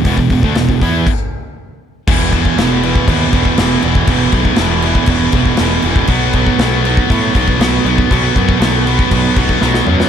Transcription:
<<
  \new Staff \with { instrumentName = "Distorted electric guitar" } { \clef bass \time 4/4 \key b \phrygian \tempo 4 = 119 <e, b,>16 <e, b,>16 <e, b,>16 <d a>16 <e, b,>16 <e, b,>16 <e b e'>8 r2 | <e, b, e>8 <e, b, e>8 <e, b, e>8 <e, b, e>8 <e, b, e>8 <e, b, e>8 <e, b, e>8 <e, b, e>8 | <e, b, e>8 <e, b, e>8 <e, b, e>8 <e, b, e>8 <e, b, e>8 <e, b, e>8 <e, b, e>8 <e, b, e>8 | <b, fis b>8 <b, fis b>8 <b, fis b>8 <b, fis b>8 <b, fis b>8 <b, fis b>8 <b, fis b>8 <b, fis b>8 |
<b, fis b>8 <b, fis b>8 <b, fis b>8 <b, fis b>8 <b, fis b>8 <b, fis b>8 <b, fis b>8 <b, fis b>8 | }
  \new Staff \with { instrumentName = "Distorted electric guitar" } { \clef bass \time 4/4 \key b \phrygian <e, b,>16 <e, b,>16 <e, b,>16 <d a>16 <e, b,>16 <e, b,>16 <e b e'>8 r2 | <e, b, e>8 <e, b, e>8 <e, b, e>8 <e, b, e>8 <e, b, e>8 <e, b, e>8 <e, b, e>8 <e, b, e>8 | <e, b, e>8 <e, b, e>8 <e, b, e>8 <e, b, e>8 <e, b, e>8 <e, b, e>8 <e, b, e>8 <e, b, e>8 | <b, fis b>8 <b, fis b>8 <b, fis b>8 <b, fis b>8 <b, fis b>8 <b, fis b>8 <b, fis b>8 <b, fis b>8 |
<b, fis b>8 <b, fis b>8 <b, fis b>8 <b, fis b>8 <b, fis b>8 <b, fis b>8 <b, fis b>8 <b, fis b>8 | }
  \new Staff \with { instrumentName = "Picked electric bass" } { \clef bass \time 4/4 \key b \phrygian e,,16 e,,16 e,,16 d,16 e,,16 e,,16 e,8 r2 | e,,4 e,,4 dis,8 e,,8 e,,8 e,,8 | e,,8 b,,8 e,,4 e,,8 e,,8 e,,8 e,,8 | b,,4 b,,4 a,8 b,,8 b,,8 b,,8 |
b,,8 fis,8 b,,4 b,,8 b,,8 b,,8 fis,8 | }
  \new DrumStaff \with { instrumentName = "Drums" } \drummode { \time 4/4 <hho bd>16 bd16 <hho bd>16 bd16 <hho sn>16 bd16 <hho bd>8 <cymc bd>4 r4 | <cymc bd>8 <cymc bd>16 bd16 <cymc sn>8 cymc16 bd16 <cymc bd>8 <cymc bd>16 bd16 <cymc sn>8 cymc16 bd16 | <cymc bd>8 <cymc bd>16 bd16 <cymc sn>8 cymc16 bd16 <cymc bd>8 <cymc bd>16 bd16 <cymc sn>8 cymc16 bd16 | <cymc bd>8 <cymc bd>16 bd16 <cymc sn>8 cymc16 bd16 <cymc bd>8 <cymc bd>16 bd16 <cymc sn>8 cymc16 bd16 |
<cymc bd>8 <cymc bd>16 bd16 <cymc sn>8 cymc16 bd16 <cymc bd>8 <cymc bd>16 bd16 sn16 sn16 toml16 sn16 | }
>>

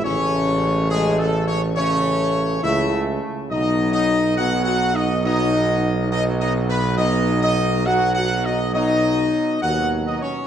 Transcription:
<<
  \new Staff \with { instrumentName = "Trumpet section" } { \time 4/4 \key b \mixolydian \tempo 4 = 69 cis''4 \tuplet 3/2 { gis'8 a'8 cis''8 } cis''4 e''8 r8 | dis''8 dis''8 \tuplet 3/2 { fis''8 fis''8 dis''8 } dis''4 \tuplet 3/2 { dis''8 dis''8 b'8 } | dis''8 dis''8 \tuplet 3/2 { fis''8 fis''8 dis''8 } dis''4 \tuplet 3/2 { fis''8 r16 dis''16 cis''8 } | }
  \new Staff \with { instrumentName = "French horn section" } { \time 4/4 \key b \mixolydian cis'4 \tuplet 3/2 { gis8 a8 cis'8 } cis'4 e'8 r8 | dis'8 dis'8 \tuplet 3/2 { fis'8 fis'8 dis'8 } dis'4 \tuplet 3/2 { dis'8 dis'8 b8 } | dis'8 dis'8 \tuplet 3/2 { fis'8 fis'8 dis'8 } dis'4 \tuplet 3/2 { fis'8 r16 dis'16 cis'8 } | }
  \new Staff \with { instrumentName = "Trombone section" } { \clef bass \time 4/4 \key b \mixolydian <cis a>2 <cis a>4 <cis a>4 | <b, fis>4 <b, fis>4 <b, fis>4 <b, fis>4 | <b, fis>4 <b, fis>4 <b, fis>4 <b, fis>4 | }
  \new Staff \with { instrumentName = "Tuba" } { \clef bass \time 4/4 \key b \mixolydian a,,2. cis,8 r8 | b,,1~ | b,,2. dis,8 r8 | }
>>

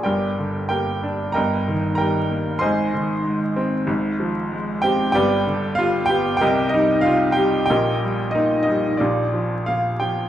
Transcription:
<<
  \new Staff \with { instrumentName = "Upright piano" } { \time 4/4 \key ees \major \tempo 4 = 94 << { g''4 g''4 bes''4 bes''4 | c'''4 r2 r8 g''8 | g''4 f''8 g''8 g''8 ees''8 f''8 g''8 | g''4 ees''8 ees''8 d''4 f''8 g''8 | } \\ { <g' bes' d''>4 <g' bes'>4 <bes' ees'' g''>4 <bes' g''>4 | <c'' ees'' aes''>4 r2 r8 g'8 | <g' b' d''>4 f'8 g'8 <g' bes' ees''>8 ees'8 f'8 g'8 | <g' bes' ees''>4 ees'8 ees'8 <d' f' g'>4. r8 | } >> }
  \new Staff \with { instrumentName = "Upright piano" } { \clef bass \time 4/4 \key ees \major <g,, g,>8 d8 bes8 d'8 <g,, g,>8 ees8 g8 bes8 | <aes,, aes,>8 ees8 aes8 c'8 <aes,, aes,>8 f8 aes8 c'8 | <g,, g,>8 d8 g8 b8 <c, c>8 g8 c8 g8 | <bes,, bes,>8 g8 bes8 g8 <bes,, bes,>8 f8 bes,8 f8 | }
>>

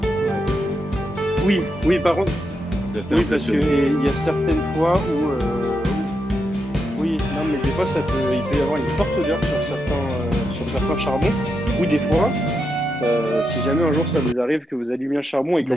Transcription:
<<
  \new Staff \with { instrumentName = "Analog synth lead" } { \time 4/4 \key g \minor \tempo 4 = 134 a'8 g'4 r8 g'8 a'4 d''8~ | d''4. r2 r8 | a'8 g'4. g'4 a'8 g'8~ | g'2. r4 |
g'4 bes'4 d''8. c''16 bes'4 | c''8 d''2 r4. | g'4 bes'4 d''4 f''4 | fis''4 d''8 ees''4. r4 | }
  \new Staff \with { instrumentName = "Clean electric guitar" } { \time 4/4 \key g \minor g,8 bes8 d'8 g8 d'8 g'8 d'8 g8 | f8 c'8 d'8 f8 d'8 a'8 d'8 ees8 | ees8 bes8 ees'8 f8 ees'8 bes'8 ees'8 f8 | c8 c'8 e'8 g8 e'8 g'8 e'8 g8 |
<c g bes ees' g'>4 <g bes ees' g'>8 <g, d f bes d' g'>8 <g, d f bes d' g'>4 <f bes d' g'>8 <f bes d' g'>8 | <d a c' fis'>4 <d a c' fis'>8 <a c' fis'>8 <f, c ees bes c' f'>4 <ees bes c' f'>8 <ees bes c' f'>8 | <c ees bes c' g'>4 <ees bes c' g'>8 <g, d f bes d' g'>8 <g, d f bes d' g'>4 <f bes d' g'>8 <f bes d' g'>8 | <d a c' fis'>4 <d a c' fis'>8 <a c' fis'>8 <f, c ees a c' f'>4 <ees a c' f'>8 <ees a c' f'>8 | }
  \new Staff \with { instrumentName = "Overdriven electric guitar" } { \time 4/4 \key g \minor r1 | r1 | r1 | r1 |
r1 | r1 | c4 bes8 g,8 bes8 d'8 f8 bes8 | d4 a8 fis'8 f,8 c'8 ees8 a8 | }
  \new Staff \with { instrumentName = "Picked electric bass" } { \clef bass \time 4/4 \key g \minor g,,8 g,,8 g,,8 g,,8 g,,8 g,,8 d,8 g,,8 | f,,8 f,,8 f,,8 f,,8 c,8 f,,8 d,8 ees,8 | ees,8 ees,8 ees,8 ees,8 ees,8 ees,8 bes,,8 ees,8 | c,8 c,8 c,8 c,8 g,8 c,8 bes,8 c,8 |
c,4 f,,8 g,,8 g,,4 g,,8 ees,8 | d,8 d,8 d,8 d8 f,,8 f,,8 c,8 ees,8 | c,4 c,8 g,,8 g,,4 g,,8 g,,8 | r1 | }
  \new DrumStaff \with { instrumentName = "Drums" } \drummode { \time 4/4 <hh bd>8 hh8 <hh bd sn>8 hh8 <hh bd>8 <hh sn>8 <hh bd sn>8 hh8 | <hh bd>8 hh8 <hh bd sn>8 hh8 <hh bd>8 hh8 <hh bd sn>8 hh8 | <hh bd>8 hh8 <hh bd sn>8 hh8 <hh bd>8 hh8 <hh bd sn>8 hh8 | <hh bd>8 hh8 <hh bd sn>8 hh8 <hh bd>8 <hh sn>8 <hh bd sn>8 hh8 |
<cymc bd>8 hh8 <bd sn>8 hh8 bd8 hh8 <bd sn>8 hh16 sn16 | bd8 hh8 <bd sn>8 hh8 bd8 hh8 <bd sn>8 hh16 sn16 | bd8 hh8 <bd sn>8 hh8 bd8 hh8 <bd sn>8 hh16 sn16 | r4 r4 r4 sn8 sn16 sn16 | }
>>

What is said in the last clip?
Ouais. oui, oui, par contre, oui, parce que impressionnant. et il y a certaines fois où, euh, où- oui, non, mais des fois ça peut, il peut y avoir une forte odeur sur certains, euh, sur certains charbons, ou des fois, euh, si jamais un jour ça vous arrive que vous allumez un charbon et qu'en